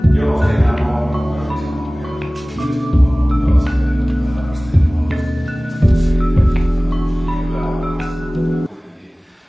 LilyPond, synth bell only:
\new Staff \with { instrumentName = "Synth bell" } { \time 4/4 \key d \lydian \tempo 4 = 83 fis'''8 e'''4 cis'''8 b''8. cis'''8. d'''8~ | d'''8 e'''8 fis'''2 a'''8 fis'''8~ | fis'''8 e'''4 cis'''8 b''8. e'''16 fis'''4 | }